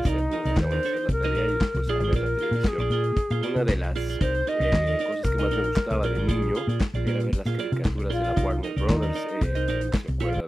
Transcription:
<<
  \new Staff \with { instrumentName = "Alto flute" } { \time 4/4 \key c \minor \tempo 4 = 115 ees'4 c''4 bes'4. aes'8 | bes'4 aes'2 r4 | c''8 ees''4. bes'4. bes'8 | aes'4 r2 r8 f'8~ |
f'8 r8 ees'4 c''4 r8 f'8 | }
  \new Staff \with { instrumentName = "Clean electric guitar" } { \time 4/4 \key c \minor <ees' bes' d''>16 r16 <ees' bes' ees''>16 <ees' bes' d''>16 r16 <ees' bes' d''>16 <ees' bes' d''>8 r16 <ees' bes' ees''>16 <ees' bes' d''>16 r8. <f' aes' d''>16 <f' aes' d''>16 | <f' aes' d''>16 r16 <f' aes' f''>16 <f' aes' d''>16 r16 <f' aes' d''>16 <f' aes' d''>16 r8 <f' aes' f''>16 <f' aes' d''>16 r8. <f' aes' d''>16 <f' aes' d''>16 | <ees' bes' d''>16 r16 <ees' bes' ees''>16 <ees' bes' d''>16 r16 <ees' bes' d''>16 <ees' bes' d''>16 r8 <ees' bes' ees''>16 <ees' bes' d''>16 r8. <f' aes' d''>16 <f' aes' d''>16 | <f' aes' d''>16 r16 <f' aes' f''>16 <f' aes' d''>16 r16 <f' aes' d''>16 <f' aes' d''>16 r8 <f' aes' f''>16 <f' aes' d''>16 r8. <f' aes' d''>16 <f' aes' d''>16 |
<ees' bes' d''>16 r16 <ees' bes' ees''>16 <ees' bes' d''>16 r16 <ees' bes' d''>16 <ees' bes' d''>16 r8 <ees' bes' ees''>16 <ees' bes' d''>16 r8. <f' aes' d''>16 <f' aes' d''>16 | }
  \new Staff \with { instrumentName = "Fingered electric bass" } { \clef bass \time 4/4 \key c \minor c,8 r16 c,16 ees,8 r8 c,8 bes,,8 r16 c,16 bes,,16 aes,,16 | bes,,8 r16 bes,16 r16 bes,,16 bes,8 r16 bes,16 r16 c16 c,8 bes,,8 | c,8 r16 c,16 ees,8 r8 c,8 bes,,8 r16 c,16 bes,,16 aes,,16 | bes,,8 r16 bes,16 r16 bes,,16 bes,8 r16 bes,16 r16 c16 c,8 bes,,8 |
c,8 r16 c,16 ees,8 r8 c,8 bes,,8 r16 c,16 bes,,16 aes,,16 | }
  \new DrumStaff \with { instrumentName = "Drums" } \drummode { \time 4/4 <hh bd>16 hh16 hh16 hh16 <hc bd sn>16 hh16 hh16 hh16 <hh bd>16 <hh sn>16 hh16 hh16 <hc bd sn>16 hh16 hh16 hh16 | <hh bd>16 hh16 hh16 hh16 <hc bd sn>16 hh16 hh16 hh16 <hh bd>16 hh16 hh16 hh16 <hc bd sn>16 hh16 hh16 hh16 | <hh bd>16 hh16 hh16 hh16 <hc bd sn>16 hh16 hh16 hh16 <hh bd>16 hh16 hh16 hh16 <hc bd sn>16 hh16 hh16 hh16 | <hh bd>16 hh16 hh16 hh16 <hc bd sn>16 hh16 hh16 hh16 <hh bd>16 <hh sn>16 hh16 hh16 <hc bd sn>16 hh16 hh16 hh16 |
<hh bd>16 hh16 hh16 hh16 <hc bd sn>16 hh16 hh16 hh16 <hh bd>16 hh16 hh16 hh16 <hc bd sn>16 hh16 hh16 hh16 | }
>>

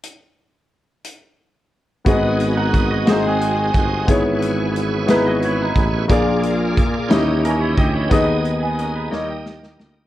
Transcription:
<<
  \new Staff \with { instrumentName = "Clean electric guitar" } { \time 6/8 \key gis \minor \tempo 4. = 59 r2. | r8. <ais' fis''>8 <fis' dis''>16 <dis' bis'>16 <bis gis'>4~ <bis gis'>16 | r4. <dis' b'>16 <fis' dis''>16 <e' cis''>16 <dis' b'>8. | r2 <cis' ais'>16 <e' cis''>16 <g' dis''>16 <e' cis''>16~ |
<e' cis''>16 r8 <b gis'>16 <cis' ais'>16 <dis' b'>16 cis''16 <g' dis''>4~ <g' dis''>16 | }
  \new Staff \with { instrumentName = "Tonewheel organ" } { \time 6/8 \key gis \minor r2. | <b fis' gis' dis''>4. <bis fis' gis' dis''>4. | <e b gis' cis''>2. | <ais eis' gis' d''>4. <e cis' g' dis''>4. |
<b dis' gis' dis''>4. <ais dis' g' dis''>4. | }
  \new Staff \with { instrumentName = "Grand piano" } { \time 6/8 \key gis \minor r2. | <b fis' gis' dis''>4 r8 <ais bis fis' gis' dis''>4 r8 | <b e' gis' cis''>4 r8 <b e' gis' b'>4 r8 | <ais eis' gis' d''>4 r8 <cis' e' g' dis''>4 r8 |
<b dis' gis' dis''>4 r8 <ais dis' g' dis''>4 r8 | }
  \new Staff \with { instrumentName = "Grand piano" } { \clef bass \time 6/8 \key gis \minor r2. | gis,4. gis4. | gis,4. r4. | ais,4. dis'4. |
dis4. g4. | }
  \new Staff \with { instrumentName = "Tuba" } { \clef bass \time 6/8 \key gis \minor r2. | gis,,4. gis,,4 g,,8 | gis,,4. gis,,4 a,,8 | ais,,4 r8 dis,4 d,8 |
dis,4. dis,4 d,8 | }
  \new DrumStaff \with { instrumentName = "Drums" } \drummode { \time 6/8 hh4. hh4. | <hh bd>8 hh8 <hh bd>8 <hh sn>8 hh8 <hh bd>8 | <hh bd>8 hh8 hh8 <hh sn>8 hh8 <hh bd>8 | <hh bd>8 hh8 <hh bd>8 <hh sn>8 hh8 <hh bd>8 |
<hh bd>8 hh8 hh8 sn8 sn16 sn16 sn8 | }
>>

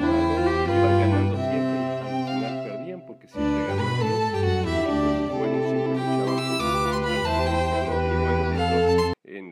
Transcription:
<<
  \new Staff \with { instrumentName = "Violin" } { \time 6/8 \key c \major \tempo 4. = 92 g''4. g''4. | g''2~ g''8 r8 | \key g \major r4. d''8. g''16 b''8 | a''8. g''16 fis''8 e''8 d''4 |
r4. g''8. c'''16 e'''8 | d'''8. c'''16 b''8 a''8 g''4 | \key c \major r4. f''8. a''16 c'''8 | }
  \new Staff \with { instrumentName = "Viola" } { \time 6/8 \key c \major e'8. f'16 g'8 f'8. e'16 d'8 | c'2~ c'8 r8 | \key g \major r4. b'4. | a'4. g'4. |
a'4. g'4. | b'4. c''4. | \key c \major b'4. a'4. | }
  \new Staff \with { instrumentName = "Violin" } { \time 6/8 \key c \major c''4. b'4. | e''4. g''8 f''8 e''8 | \key g \major r4. d'8. g'16 b'8 | a'8. g'16 fis'8 e'8 d'4 |
g'16 e'16 g'16 e'16 g'16 e'16 g'16 e'16 g'16 e'16 g'16 e'16 | f'16 g'16 f'16 g'16 f'16 g'16 e'16 g'16 e'16 g'16 e'16 g'16 | \key c \major g'4. a'4. | }
  \new Staff \with { instrumentName = "Cello" } { \clef bass \time 6/8 \key c \major e,4. g,4. | c2~ c8 r8 | \key g \major r4. d,8. g,16 b,8 | a,8. g,16 fis,8 e,8 d,4 |
c2. | d,4. e,4. | \key c \major e,4. f,4. | }
>>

